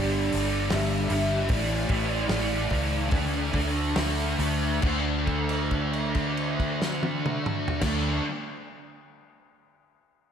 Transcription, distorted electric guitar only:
0.00 0.70 G2 loud
0.00 0.34 D3 loud
0.00 0.31 G3 loud
0.00 1.51 D4 medium
0.33 0.71 D3 medium
0.33 0.72 G3 medium
0.71 1.47 G2 medium
0.71 1.11 D3 medium
0.71 1.09 G3 medium
1.10 1.48 D3 medium
1.10 1.47 G3 medium
1.50 2.27 A2 loud
1.50 1.89 E3 loud
1.50 1.87 A3 loud
1.88 2.28 E3 medium
1.88 2.29 A3 medium
2.28 3.08 A2 medium
2.28 2.70 E3 medium
2.28 2.69 A3 medium
2.70 3.10 E3 medium
2.70 3.09 A3 medium
3.09 3.94 D3 loud
3.09 3.53 A3 loud
3.09 3.51 D4 loud
3.52 3.95 A3 medium
3.52 3.96 D4 medium
3.95 4.79 D3 medium
3.95 4.39 A3 medium
3.95 4.37 D4 medium
4.38 4.80 A3 medium
4.38 4.79 D4 medium
4.82 7.80 D3 loud
4.82 7.82 A3 loud
4.86 7.84 D4 loud
7.81 8.21 D3 loud
7.81 8.22 A3 loud
7.81 8.23 D4 loud

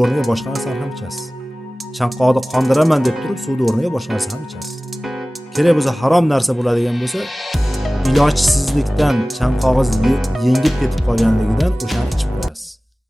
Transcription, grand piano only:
0.04 0.21 C4 medium
0.04 0.21 F#4 medium
0.04 0.21 G#4 medium
0.04 0.21 B4 medium
0.55 0.61 C4 medium
0.55 0.61 F#4 medium
0.55 0.61 G#4 medium
0.55 0.61 B4 medium
0.66 0.84 C4 medium
0.66 0.84 F#4 medium
0.66 0.84 G#4 medium
0.66 0.84 B4 medium
2.54 3.00 C4 medium
2.54 3.00 F#4 medium
2.54 3.00 G#4 medium
2.54 3.00 B4 medium
3.05 3.11 C4 medium
3.05 3.11 F#4 medium
3.05 3.11 G#4 medium
3.05 3.11 C5 medium
3.16 3.27 C4 medium
3.16 3.27 F#4 medium
3.16 3.27 G#4 medium
3.16 3.27 B4 medium
4.10 4.21 C4 medium
4.10 4.21 F#4 medium
4.10 4.21 G#4 medium
4.10 4.21 B4 medium
5.04 5.21 C4 medium
5.04 5.21 F#4 medium
5.04 5.21 G#4 medium
5.04 5.21 B4 medium
5.55 5.61 C4 medium
5.55 5.61 F#4 medium
5.55 5.61 G#4 medium
5.55 5.61 B4 medium
5.66 5.84 C4 medium
5.66 5.84 F#4 medium
5.66 5.84 G#4 medium
5.66 5.84 B4 medium
7.54 8.00 C4 medium
7.54 8.01 F#4 medium
7.54 8.01 G#4 medium
7.54 8.00 B4 loud
8.05 8.11 C4 medium
8.05 8.11 F#4 medium
8.05 8.11 G#4 medium
8.05 8.11 C5 loud
8.16 8.27 C4 medium
8.16 8.27 F#4 medium
8.16 8.27 G#4 medium
8.16 8.27 B4 loud
9.10 9.21 C4 loud
9.10 9.21 F#4 medium
9.10 9.21 G#4 medium
9.10 9.21 B4 loud
10.03 10.21 C4 medium
10.03 10.21 F#4 medium
10.03 10.21 G#4 medium
10.03 10.21 B4 loud
10.54 10.61 C4 medium
10.54 10.61 F#4 medium
10.54 10.61 G#4 medium
10.54 10.61 B4 medium
10.66 10.84 C4 medium
10.66 10.84 F#4 medium
10.66 10.84 G#4 medium
10.66 10.84 B4 loud

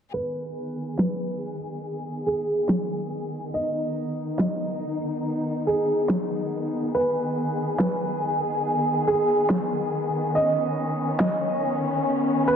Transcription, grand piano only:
0.14 0.91 B4 medium
0.99 1.55 B4 medium
2.26 3.46 G#4 medium
3.54 4.31 D#5 medium
4.39 4.95 D#5 medium
5.67 6.86 G#4 medium
6.95 7.72 B4 medium
7.80 8.35 B4 medium
9.07 10.27 G#4 medium
10.35 11.12 D#5 medium
11.20 11.76 D#5 medium
12.48 12.56 B4 medium

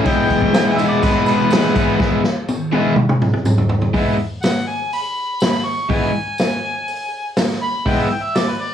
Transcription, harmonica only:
0.07 0.80 G5 loud
0.79 0.87 E5 loud
0.88 1.05 D5 medium
1.03 1.26 B4 medium
1.28 1.98 B4 medium
4.42 4.66 F#5 medium
4.67 4.91 G#5 medium
4.94 5.66 B5 loud
5.65 5.89 C#6 medium
5.91 7.33 G#5 loud
7.62 7.89 B5 loud
7.88 8.03 G5 loud
8.02 8.15 E5 medium
8.14 8.25 G5 medium
8.23 8.38 E5 loud
8.37 8.51 D5 medium
8.50 8.63 B4 medium
8.61 8.72 D5 medium

